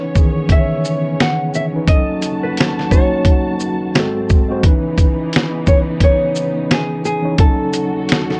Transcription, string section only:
0, 0, Header, 1, 2, 480
1, 0, Start_track
1, 0, Key_signature, 4, "minor"
1, 0, Tempo, 689655
1, 1305, Time_signature, 4, 2, 24, 8
1, 5845, End_track
2, 0, Start_track
2, 0, Title_t, "String section"
2, 0, Program_c, 0, 48
2, 0, Note_on_c, 0, 49, 75
2, 0, Note_on_c, 0, 59, 72
2, 0, Note_on_c, 0, 61, 67
2, 0, Note_on_c, 0, 73, 89
2, 1288, Note_off_c, 0, 73, 0
2, 1290, Note_off_c, 0, 59, 0
2, 1290, Note_off_c, 0, 61, 0
2, 1310, Note_on_c, 0, 66, 68
2, 1312, Note_on_c, 0, 81, 85
2, 1314, Note_on_c, 0, 39, 84
2, 2721, Note_off_c, 0, 49, 0
2, 2733, Note_off_c, 0, 66, 0
2, 2735, Note_off_c, 0, 39, 0
2, 2751, Note_on_c, 0, 44, 73
2, 2752, Note_on_c, 0, 60, 66
2, 2753, Note_on_c, 0, 54, 71
2, 3209, Note_off_c, 0, 81, 0
2, 3223, Note_off_c, 0, 44, 0
2, 3224, Note_off_c, 0, 54, 0
2, 3224, Note_off_c, 0, 60, 0
2, 3233, Note_on_c, 0, 63, 73
2, 3234, Note_on_c, 0, 49, 79
2, 3234, Note_on_c, 0, 52, 85
2, 3235, Note_on_c, 0, 59, 73
2, 5130, Note_off_c, 0, 52, 0
2, 5130, Note_off_c, 0, 59, 0
2, 5130, Note_off_c, 0, 63, 0
2, 5147, Note_on_c, 0, 69, 86
2, 5148, Note_on_c, 0, 66, 69
2, 5149, Note_on_c, 0, 39, 80
2, 5845, Note_off_c, 0, 39, 0
2, 5845, Note_off_c, 0, 49, 0
2, 5845, Note_off_c, 0, 66, 0
2, 5845, Note_off_c, 0, 69, 0
2, 5845, End_track
0, 0, End_of_file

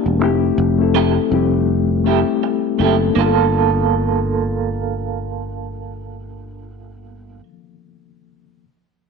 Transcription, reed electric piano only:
0, 0, Header, 1, 2, 480
1, 0, Start_track
1, 0, Tempo, 740741
1, 127, Time_signature, 4, 2, 24, 8
1, 5892, End_track
2, 0, Start_track
2, 0, Title_t, "Reed electric piano"
2, 0, Program_c, 0, 4
2, 0, Control_c, 0, 64, 127
2, 0, Note_on_c, 0, 58, 72
2, 0, Note_on_c, 0, 62, 69
2, 0, Note_on_c, 0, 64, 72
2, 0, Note_on_c, 0, 67, 90
2, 73, Note_off_c, 0, 58, 0
2, 77, Note_off_c, 0, 62, 0
2, 88, Note_off_c, 0, 67, 0
2, 104, Note_off_c, 0, 64, 0
2, 126, Note_on_c, 0, 57, 91
2, 133, Note_on_c, 0, 60, 84
2, 137, Control_c, 0, 64, 0
2, 142, Note_on_c, 0, 64, 90
2, 153, Note_on_c, 0, 67, 106
2, 253, Control_c, 0, 64, 127
2, 451, Note_off_c, 0, 57, 0
2, 454, Note_off_c, 0, 60, 0
2, 459, Note_off_c, 0, 64, 0
2, 465, Note_off_c, 0, 67, 0
2, 507, Note_on_c, 0, 57, 68
2, 519, Note_on_c, 0, 60, 70
2, 526, Note_on_c, 0, 64, 66
2, 538, Note_on_c, 0, 69, 78
2, 806, Note_off_c, 0, 57, 0
2, 812, Note_off_c, 0, 60, 0
2, 816, Note_off_c, 0, 64, 0
2, 821, Note_off_c, 0, 69, 0
2, 844, Note_on_c, 0, 55, 55
2, 851, Note_on_c, 0, 60, 69
2, 862, Note_on_c, 0, 64, 68
2, 872, Note_on_c, 0, 67, 75
2, 884, Note_on_c, 0, 57, 66
2, 895, Note_off_c, 0, 55, 0
2, 1276, Note_off_c, 0, 60, 0
2, 1282, Note_off_c, 0, 64, 0
2, 1286, Note_off_c, 0, 67, 0
2, 1292, Note_off_c, 0, 57, 0
2, 1323, Note_on_c, 0, 57, 66
2, 1332, Note_on_c, 0, 60, 63
2, 1342, Note_on_c, 0, 64, 64
2, 1352, Note_on_c, 0, 67, 75
2, 1752, Note_off_c, 0, 57, 0
2, 1757, Note_off_c, 0, 60, 0
2, 1761, Note_off_c, 0, 64, 0
2, 1767, Note_off_c, 0, 67, 0
2, 1801, Note_on_c, 0, 57, 61
2, 1811, Note_on_c, 0, 60, 53
2, 1822, Note_on_c, 0, 64, 53
2, 1830, Note_on_c, 0, 69, 64
2, 1994, Note_on_c, 0, 58, 57
2, 2018, Note_off_c, 0, 57, 0
2, 2022, Note_off_c, 0, 60, 0
2, 2028, Note_off_c, 0, 64, 0
2, 2032, Note_off_c, 0, 69, 0
2, 2033, Note_on_c, 0, 62, 58
2, 2056, Control_c, 0, 64, 0
2, 2073, Note_on_c, 0, 65, 56
2, 2115, Note_on_c, 0, 69, 69
2, 2164, Control_c, 0, 64, 127
2, 4740, Note_off_c, 0, 58, 0
2, 4778, Note_off_c, 0, 62, 0
2, 4819, Note_off_c, 0, 65, 0
2, 4860, Note_off_c, 0, 69, 0
2, 5596, Control_c, 0, 64, 0
2, 5892, End_track
0, 0, End_of_file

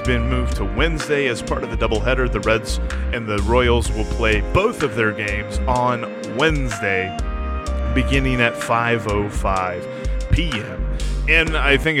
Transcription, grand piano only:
0, 0, Header, 1, 2, 480
1, 0, Start_track
1, 0, Key_signature, -3, "minor"
1, 0, Tempo, 952381
1, 22, Time_signature, 4, 2, 24, 8
1, 5967, End_track
2, 0, Start_track
2, 0, Title_t, "Grand piano"
2, 0, Program_c, 0, 0
2, 0, Control_c, 0, 64, 127
2, 0, Note_on_c, 0, 58, 80
2, 0, Note_on_c, 0, 62, 68
2, 0, Note_on_c, 0, 63, 73
2, 0, Note_on_c, 0, 67, 90
2, 229, Note_off_c, 0, 58, 0
2, 232, Note_off_c, 0, 62, 0
2, 235, Note_off_c, 0, 63, 0
2, 238, Note_off_c, 0, 67, 0
2, 258, Note_on_c, 0, 58, 76
2, 264, Note_on_c, 0, 62, 67
2, 269, Note_on_c, 0, 63, 70
2, 275, Note_on_c, 0, 65, 87
2, 1160, Note_off_c, 0, 58, 0
2, 1162, Note_off_c, 0, 62, 0
2, 1165, Note_off_c, 0, 63, 0
2, 1168, Note_off_c, 0, 65, 0
2, 1938, Note_on_c, 0, 60, 82
2, 1944, Note_on_c, 0, 63, 72
2, 1948, Control_c, 0, 64, 0
2, 1950, Note_on_c, 0, 65, 74
2, 1955, Note_on_c, 0, 68, 89
2, 2044, Control_c, 0, 64, 127
2, 2165, Note_off_c, 0, 60, 0
2, 2168, Note_off_c, 0, 63, 0
2, 2171, Note_off_c, 0, 65, 0
2, 2174, Note_off_c, 0, 68, 0
2, 2177, Note_on_c, 0, 60, 77
2, 2183, Note_on_c, 0, 63, 68
2, 2189, Note_on_c, 0, 65, 67
2, 2194, Note_on_c, 0, 68, 83
2, 3079, Note_off_c, 0, 60, 0
2, 3082, Note_off_c, 0, 63, 0
2, 3085, Note_off_c, 0, 65, 0
2, 3088, Note_off_c, 0, 68, 0
2, 3620, Note_on_c, 0, 58, 75
2, 3625, Note_on_c, 0, 60, 71
2, 3628, Control_c, 0, 64, 0
2, 3631, Note_on_c, 0, 63, 74
2, 3636, Note_on_c, 0, 67, 89
2, 3730, Control_c, 0, 64, 127
2, 4071, Note_off_c, 0, 58, 0
2, 4073, Note_off_c, 0, 60, 0
2, 4076, Note_off_c, 0, 63, 0
2, 4079, Note_off_c, 0, 67, 0
2, 4098, Note_on_c, 0, 58, 80
2, 4103, Note_on_c, 0, 62, 70
2, 4109, Note_on_c, 0, 63, 72
2, 4115, Note_on_c, 0, 67, 82
2, 5000, Note_off_c, 0, 58, 0
2, 5002, Note_off_c, 0, 62, 0
2, 5005, Note_off_c, 0, 63, 0
2, 5008, Note_off_c, 0, 67, 0
2, 5777, Note_on_c, 0, 58, 96
2, 5783, Note_on_c, 0, 60, 90
2, 5789, Note_on_c, 0, 63, 86
2, 5790, Control_c, 0, 64, 0
2, 5795, Note_on_c, 0, 67, 106
2, 5867, Control_c, 0, 64, 127
2, 5967, Note_off_c, 0, 58, 0
2, 5967, Note_off_c, 0, 60, 0
2, 5967, Note_off_c, 0, 63, 0
2, 5967, Note_off_c, 0, 67, 0
2, 5967, End_track
0, 0, End_of_file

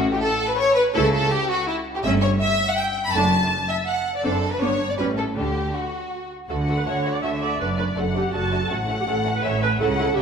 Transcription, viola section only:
0, 0, Header, 1, 2, 480
1, 0, Start_track
1, 0, Key_signature, 2, "major"
1, 0, Tempo, 366077
1, 1244, Time_signature, 3, 2, 24, 8
1, 6045, Tempo, 377121
1, 8925, Tempo, 367422
1, 13295, End_track
2, 0, Start_track
2, 0, Title_t, "Viola section"
2, 0, Program_c, 0, 48
2, 1250, Note_on_c, 0, 64, 64
2, 1252, Note_on_c, 0, 57, 63
2, 1471, Note_off_c, 0, 64, 0
2, 1472, Note_off_c, 0, 57, 0
2, 2687, Note_on_c, 0, 57, 62
2, 2691, Note_on_c, 0, 61, 66
2, 2908, Note_off_c, 0, 57, 0
2, 2910, Note_off_c, 0, 61, 0
2, 4123, Note_on_c, 0, 57, 55
2, 4125, Note_on_c, 0, 62, 58
2, 4344, Note_off_c, 0, 57, 0
2, 4346, Note_off_c, 0, 62, 0
2, 5555, Note_on_c, 0, 62, 50
2, 5556, Note_on_c, 0, 60, 51
2, 5782, Note_off_c, 0, 62, 0
2, 5783, Note_off_c, 0, 60, 0
2, 6034, Note_on_c, 0, 62, 51
2, 6037, Note_on_c, 0, 59, 55
2, 6260, Note_off_c, 0, 62, 0
2, 6261, Note_off_c, 0, 59, 0
2, 6517, Note_on_c, 0, 55, 48
2, 6519, Note_on_c, 0, 61, 45
2, 6743, Note_off_c, 0, 55, 0
2, 6744, Note_off_c, 0, 61, 0
2, 6991, Note_on_c, 0, 62, 41
2, 6997, Note_on_c, 0, 57, 41
2, 7224, Note_off_c, 0, 62, 0
2, 7227, Note_off_c, 0, 57, 0
2, 8444, Note_on_c, 0, 69, 55
2, 8546, Note_off_c, 0, 69, 0
2, 8805, Note_on_c, 0, 71, 52
2, 8853, Note_off_c, 0, 71, 0
2, 8918, Note_on_c, 0, 73, 66
2, 9275, Note_off_c, 0, 73, 0
2, 9289, Note_on_c, 0, 74, 52
2, 9399, Note_on_c, 0, 76, 62
2, 9408, Note_off_c, 0, 74, 0
2, 9496, Note_off_c, 0, 76, 0
2, 9646, Note_on_c, 0, 74, 63
2, 9881, Note_off_c, 0, 74, 0
2, 9885, Note_on_c, 0, 71, 67
2, 9981, Note_off_c, 0, 71, 0
2, 10119, Note_on_c, 0, 71, 62
2, 10217, Note_off_c, 0, 71, 0
2, 10364, Note_on_c, 0, 69, 62
2, 10460, Note_off_c, 0, 69, 0
2, 10602, Note_on_c, 0, 67, 59
2, 10839, Note_off_c, 0, 67, 0
2, 10839, Note_on_c, 0, 66, 63
2, 11196, Note_off_c, 0, 66, 0
2, 11215, Note_on_c, 0, 69, 65
2, 11321, Note_on_c, 0, 66, 69
2, 11331, Note_off_c, 0, 69, 0
2, 11425, Note_off_c, 0, 66, 0
2, 11700, Note_on_c, 0, 67, 51
2, 11746, Note_off_c, 0, 67, 0
2, 11802, Note_on_c, 0, 69, 74
2, 11907, Note_off_c, 0, 69, 0
2, 12171, Note_on_c, 0, 71, 64
2, 12287, Note_off_c, 0, 71, 0
2, 12294, Note_on_c, 0, 73, 83
2, 12526, Note_on_c, 0, 71, 77
2, 12529, Note_off_c, 0, 73, 0
2, 12622, Note_off_c, 0, 71, 0
2, 12764, Note_on_c, 0, 69, 86
2, 12860, Note_off_c, 0, 69, 0
2, 13013, Note_on_c, 0, 69, 76
2, 13243, Note_off_c, 0, 69, 0
2, 13246, Note_on_c, 0, 67, 83
2, 13295, Note_off_c, 0, 67, 0
2, 13295, End_track
0, 0, End_of_file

